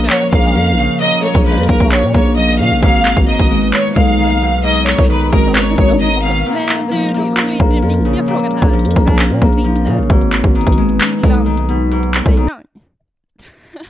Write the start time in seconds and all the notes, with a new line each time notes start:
Already playing: A#2 F3 A#3 C#4 A#4
0.10 C#5, clap, closed hi-hat
0.21 closed hi-hat
0.33 A#1 A#3 F5, kick
0.44 closed hi-hat
0.55 F2 F3, closed hi-hat
0.67 closed hi-hat
0.72 A#1
0.78 C#3, closed hi-hat
1.01 A#2 D#5, closed hi-hat
1.12 closed hi-hat
1.24 C#5, closed hi-hat
1.35 A#1, kick, closed hi-hat
1.46 F3 B4, closed hi-hat
1.52 closed hi-hat
1.57 F2, closed hi-hat
1.63 closed hi-hat
1.69 A#1 A#3 A#4, kick, open hi-hat
1.80 A#1, kick, closed hi-hat
1.92 C#5, clap, closed hi-hat
2.03 A#2, closed hi-hat
2.14 A#1 A#3 C#5, kick
2.25 closed hi-hat
2.37 F3 D#5, closed hi-hat
2.49 closed hi-hat
2.60 A#2 C#3 F5, closed hi-hat
2.71 A#1
2.82 G#1 G#2 G#3 B3 D#4 B4 F5, kick, closed hi-hat
2.94 closed hi-hat
3.05 clap, closed hi-hat
3.17 G#1, kick, closed hi-hat
3.28 D#3 D#5, closed hi-hat
3.34 closed hi-hat
3.39 G#1, kick, closed hi-hat
3.45 closed hi-hat
3.50 G#3, closed hi-hat
3.62 closed hi-hat
3.73 C#5, clap, closed hi-hat
3.85 closed hi-hat
3.96 B1 G#3 F5, kick
4.07 closed hi-hat
4.19 D#3, closed hi-hat
4.30 closed hi-hat
4.42 B2, closed hi-hat
4.64 G#2 A#4 D#5, closed hi-hat
4.76 closed hi-hat
4.87 C#5, clap, closed hi-hat
4.98 B1, kick, closed hi-hat
5.10 D#3 B4, closed hi-hat
5.21 closed hi-hat
5.32 G#1 G#3 A#4, kick, open hi-hat
5.44 closed hi-hat
5.55 C#5, clap, closed hi-hat
5.67 closed hi-hat
5.78 G#1 G#3 C#5, kick
5.89 closed hi-hat
6.01 D#3 D#5, closed hi-hat
6.12 closed hi-hat
6.23 B2 F5, closed hi-hat
6.31 closed hi-hat
6.39 closed hi-hat
6.46 A#2 F3 A#3 C#4 A#4, closed hi-hat
6.58 closed hi-hat
6.69 clap, closed hi-hat
6.80 closed hi-hat
6.92 F3, closed hi-hat
6.97 closed hi-hat
7.03 closed hi-hat
7.09 closed hi-hat
7.14 A#3, closed hi-hat
7.25 closed hi-hat
7.37 clap, closed hi-hat
7.48 closed hi-hat
7.60 A#1 A#3, kick
7.71 closed hi-hat
7.82 F2 F3, closed hi-hat
7.94 closed hi-hat
8.00 A#1
8.05 C#3, closed hi-hat
8.28 A#2, closed hi-hat
8.39 closed hi-hat
8.51 closed hi-hat
8.62 A#1, kick, closed hi-hat
8.73 F3, closed hi-hat
8.79 closed hi-hat
8.85 F2, closed hi-hat
8.91 closed hi-hat
8.96 A#1 A#3, kick, open hi-hat
9.07 A#1, kick, closed hi-hat
9.19 clap, closed hi-hat
9.30 A#2, closed hi-hat
9.42 A#1 A#3, kick
9.53 closed hi-hat
9.64 F3, closed hi-hat
9.76 closed hi-hat
9.87 A#2 C#3, closed hi-hat
9.98 A#1
10.10 G#1 G#2 G#3 B3 D#4 B4, kick, closed hi-hat
10.21 closed hi-hat
10.33 clap, closed hi-hat
10.44 G#1, kick, closed hi-hat
10.55 D#3, closed hi-hat
10.61 closed hi-hat
10.67 G#1, kick, closed hi-hat
10.72 closed hi-hat
10.78 G#3, closed hi-hat
10.89 closed hi-hat
11.01 clap, closed hi-hat
11.12 closed hi-hat
11.23 B1 G#3, kick
11.34 closed hi-hat
11.46 D#3, closed hi-hat
11.58 closed hi-hat
11.69 B2, closed hi-hat
11.92 G#2 C#5, closed hi-hat
12.03 closed hi-hat
12.14 clap, closed hi-hat
12.26 B1, kick, closed hi-hat
12.37 D#3, closed hi-hat